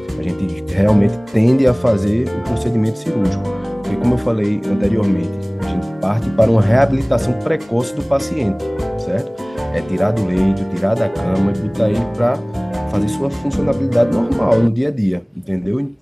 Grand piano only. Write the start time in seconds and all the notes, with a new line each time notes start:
0.85 A4 C5 D5
0.91 F5
2.42 A4 C5
2.46 E5 F5
3.22 A4 B4
3.26 D5 F5
3.45 B5
3.64 G5
3.85 F5
4.01 A#4 D5 D#5
4.07 G5
5.59 A#4 C#5
5.63 F5 G5
7.17 A#4 C5
7.21 D#5 F5
8.40 D#5 F5
8.76 B4 E5
8.82 G5
9.38 B5
9.55 C5 D5 A5
9.59 F#5 A5
9.98 F#5
10.08 D5
10.35 A#4 D5 F5
10.40 A5
11.13 B4 D5 F5
11.19 G#5
11.92 C5 D#5 G5
11.98 A5
12.54 F5
12.71 C5 D#5 F#5
12.77 A5
13.13 A5
13.95 C5
14.12 A#3 F4 A4
14.34 A#4
14.52 B4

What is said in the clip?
A gente realmente tende a fazer o procedimento cirúrgico, porque como eu falei anteriormente, a gente parte para uma reabilitação precoce do paciente, certo? É tirar do leito, tirar da cama e botar ele para fazer sua funcionalidade normal no dia a dia, entendeu?